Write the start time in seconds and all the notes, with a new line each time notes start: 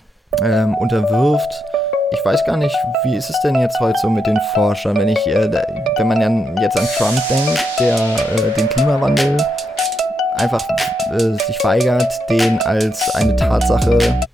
0.33 D5
0.52 E5
0.73 F#5
1.03 D5
1.13 F#5
1.34 E5
1.74 D5
1.93 C#5
2.14 D5
2.34 E5
2.63 D5
2.74 F#5
2.94 E5
3.34 F#5
3.55 E5
3.75 F#5
3.94 G5
4.25 E5
4.36 F#5
4.55 E5
4.96 D5
5.16 C#5
5.36 D5
5.55 E5
5.86 D5
5.96 F#5
6.16 E5
6.57 F#5
6.77 D5, closed hi-hat, crash, downlifter
6.97 E5
7.17 F#5, closed hi-hat
7.37 closed hi-hat
7.47 D5
7.57 F#5, clap, closed hi-hat
7.78 E5, closed hi-hat
7.97 closed hi-hat
8.18 D5, closed hi-hat
8.37 C#5, closed hi-hat
8.58 D5, closed hi-hat
8.78 E5, closed hi-hat
9.08 D5
9.18 F#5, clap, closed hi-hat
9.39 E5, closed hi-hat
9.58 closed hi-hat
9.78 F#5, closed hi-hat, open hi-hat
9.85 closed hi-hat
9.92 closed hi-hat
9.99 E5, closed hi-hat
10.19 F#5
10.39 G5, closed hi-hat
10.59 closed hi-hat
10.69 E5
10.79 F#5, clap, closed hi-hat
10.99 E5, closed hi-hat
11.19 closed hi-hat
11.40 D5, closed hi-hat
11.60 C#5, closed hi-hat
11.80 D5, closed hi-hat
12.00 E5, closed hi-hat
12.30 D5
12.40 F#5, clap, closed hi-hat
12.60 E5, closed hi-hat
12.81 closed hi-hat
13.01 F#5, open hi-hat
13.21 B1 D5, closed hi-hat
13.41 B1 E5
13.61 F#5, closed hi-hat
13.82 B1, closed hi-hat
13.92 D5
14.02 F#5, clap, closed hi-hat
14.22 E5, closed hi-hat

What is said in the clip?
ähm, unterwirft. Ich weiß gar nicht, wie ist es denn jetzt heute so mit den Forschern, wenn ich, äh, wenn man ja jetzt an Trump denkt, der äh, den Klimawandel einfach äh, sich weigert, den als eine Tatsache